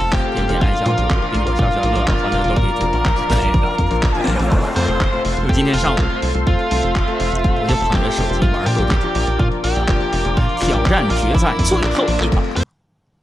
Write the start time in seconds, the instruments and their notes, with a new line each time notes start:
Already playing: lead electric guitar A4, analog synth pad A4 C5 F5 C6
0.00 analog synth bass F1, closed hi-hat
0.12 analog synth bass F1, electric grand piano A3 C4 F4 A4, lead electric guitar G4, kick, clap, closed hi-hat
0.25 closed hi-hat
0.37 analog synth bass F1, closed hi-hat
0.49 analog synth bass F1, electric grand piano A#2 F3 A#3 D4 F4, closed hi-hat
0.61 analog synth bass A#1, lead electric guitar F4, analog synth pad A#4 D5 D6, kick, closed hi-hat
0.73 closed hi-hat
0.86 analog synth bass A#2, electric grand piano A#2 F3 A#3 D4 F4, closed hi-hat
0.98 analog synth bass A#1, closed hi-hat
1.10 analog synth bass A#1, kick, clap, closed hi-hat
1.22 electric grand piano A#2 F3 A#3 D4 F4, closed hi-hat
1.34 analog synth bass A#1, closed hi-hat
1.47 analog synth bass A#1, closed hi-hat
1.59 electric grand piano A#2 F3 A#3 D4 F4, analog synth bass A#2, lead electric guitar F4, kick, closed hi-hat
1.71 closed hi-hat
1.83 analog synth bass A#1, closed hi-hat
1.95 analog synth bass A#1, closed hi-hat
2.08 analog synth bass F1, electric grand piano A#2 F3 A#3 D4 F4, lead electric guitar F4, kick, clap, closed hi-hat
2.20 closed hi-hat
2.32 analog synth bass F1, closed hi-hat
2.44 analog synth bass F1, electric grand piano A#2 F3 A#3 D4 F4, closed hi-hat
2.56 analog synth bass A#2, lead electric guitar A#4, kick, closed hi-hat
2.69 closed hi-hat
2.81 analog synth bass F1, electric grand piano A#2 F3 A#3 D4 F4, closed hi-hat
2.93 analog synth bass A#1, closed hi-hat
3.05 analog synth bass A#1, kick, clap, closed hi-hat
3.17 electric grand piano A#2 F3 A#3 D4 F4, closed hi-hat
3.30 analog synth bass A#1, closed hi-hat
3.42 analog synth bass A#1, closed hi-hat
3.54 analog synth bass A#1, electric grand piano A#2 F3 A#3 D4 F4, kick, closed hi-hat
3.66 closed hi-hat
3.78 analog synth bass F2, kick, closed hi-hat
3.91 analog synth bass A#1, electric grand piano A#2 F3 A#3 D4 F4, closed hi-hat
4.03 analog synth bass A#1, kick, clap, closed hi-hat
4.15 electric grand piano A#2 F3 A#3 D4 F4, closed hi-hat
4.27 analog synth bass A#1, electric grand piano F3 A#3 D4 F4, closed hi-hat
4.39 analog synth bass A#1, electric grand piano A3 C4 F4 A4, closed hi-hat
4.52 analog synth bass F1, analog synth pad A4 C5 C6, kick, closed hi-hat
4.64 closed hi-hat
4.76 analog synth bass F2, electric grand piano A3 C4 F4 A4, lead electric guitar C5, open hi-hat
4.88 analog synth bass F1, closed hi-hat
5.00 analog synth bass F1, kick, clap, closed hi-hat
5.13 electric grand piano A3 C4 F4 A4, closed hi-hat
5.25 analog synth bass F1, open hi-hat
5.37 analog synth bass F1, closed hi-hat
5.49 analog synth bass F2, electric grand piano A3 C4 F4 A4, lead electric guitar G4, kick, closed hi-hat
5.61 closed hi-hat
5.74 analog synth bass F1, lead electric guitar F4, open hi-hat
5.86 analog synth bass F1, closed hi-hat
5.98 analog synth bass C2, electric grand piano A3 C4 F4 A4, kick, clap, closed hi-hat
6.10 closed hi-hat
6.22 analog synth bass C2, open hi-hat
6.35 analog synth bass C2, electric grand piano A3 C4 F4 A4, closed hi-hat
6.47 analog synth bass F2, lead electric guitar F4, analog synth pad E5, kick, closed hi-hat
6.59 closed hi-hat
6.71 analog synth bass C2, electric grand piano A3 C4 F4 A4, open hi-hat
6.83 analog synth bass F1, closed hi-hat
6.95 analog synth bass F1, kick, clap, closed hi-hat
7.08 electric grand piano A3 C4 F4 A4, closed hi-hat
7.20 analog synth bass F1, open hi-hat
7.32 analog synth bass F1, closed hi-hat
7.44 analog synth bass F1, electric grand piano A3 C4 F4 A4, kick, closed hi-hat
7.56 closed hi-hat
7.69 analog synth bass F1, lead electric guitar A4, kick, open hi-hat
7.81 analog synth bass F1, closed hi-hat
7.93 analog synth bass F1, electric grand piano A3 C4 F4 A4, lead electric guitar G4, kick, clap, closed hi-hat
8.05 closed hi-hat
8.17 analog synth bass F1, open hi-hat
8.30 analog synth bass F1, electric grand piano A#2 F3 A#3 D4 F4, closed hi-hat
8.42 analog synth bass A#1, lead electric guitar F4, analog synth pad A#4 D5 D6, kick, closed hi-hat
8.54 closed hi-hat
8.66 analog synth bass A#2, electric grand piano A#2 F3 A#3 D4 F4, lead electric guitar G4, open hi-hat
8.78 analog synth bass A#1, closed hi-hat
8.91 analog synth bass A#1, kick, clap, closed hi-hat
9.03 electric grand piano A#2 F3 A#3 D4 F4, closed hi-hat
9.15 analog synth bass A#1, open hi-hat
9.27 analog synth bass A#1, closed hi-hat
9.39 analog synth bass A#2, electric grand piano A#2 F3 A#3 D4 F4, lead electric guitar F4, kick, closed hi-hat
9.52 closed hi-hat
9.64 analog synth bass A#1, lead electric guitar G4, open hi-hat
9.76 analog synth bass A#1, closed hi-hat
9.88 analog synth bass F1, electric grand piano A#2 F3 A#3 D4 F4, kick, clap, closed hi-hat
10.01 closed hi-hat
10.13 analog synth bass F1, open hi-hat
10.25 analog synth bass F1, electric grand piano A#2 F3 A#3 D4 F4, closed hi-hat
10.37 analog synth bass A#2, lead electric guitar F4, kick, closed hi-hat
10.49 closed hi-hat
10.61 analog synth bass F1, electric grand piano A#2 F3 A#3 D4 F4, clap, open hi-hat
10.74 analog synth bass A#1, lead electric guitar G4, closed hi-hat
10.86 analog synth bass A#1, kick, clap, closed hi-hat
10.98 electric grand piano A#2 F3 A#3 D4 F4, closed hi-hat
11.10 analog synth bass A#1, lead electric guitar F4, open hi-hat
11.22 analog synth bass A#1, closed hi-hat
11.34 analog synth bass A#1, electric grand piano A#2 F3 A#3 D4, lead electric guitar E4, kick, closed hi-hat
11.47 closed hi-hat
11.59 analog synth bass F2, kick, open hi-hat
11.71 analog synth bass A#1, electric grand piano A#2 F3 A#3 D4 F4, closed hi-hat
11.83 analog synth bass A#1, lead electric guitar D4, clap, closed hi-hat
11.96 electric grand piano A#2 F3 A#3 D4 F4, clap, closed hi-hat
12.08 analog synth bass A#1, electric grand piano F3 A#3 D4 F4, open hi-hat
12.20 analog synth bass A#1, electric grand piano A3 C4 F4 A4, clap, closed hi-hat
12.32 analog synth bass F1, analog synth pad A4 C5 F5 C6, kick, closed hi-hat, crash
12.44 closed hi-hat
12.56 analog synth bass F2, electric grand piano A3 C4 F4 A4, lead electric guitar C5, open hi-hat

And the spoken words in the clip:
天天爱消除、宾果消消乐、欢乐斗地主啊之类的，就今天上午嘛，我就捧着手机玩斗地主的啊，挑战决赛最后一把。